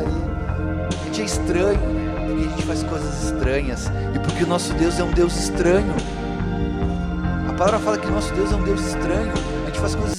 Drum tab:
SD |----o-------o---|----o-------o---|----o-------o---|
FT |o-----o----o---o|o-----o----o---o|o-----o----o---o|
BD |--------o-------|o-------o-------|--------o-------|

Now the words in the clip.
aí. A gente é estranho, né? Porque a gente faz coisas estranhas. E porque o nosso Deus é um Deus estranho. A palavra fala que nosso Deus é um Deus estranho. A gente faz coisas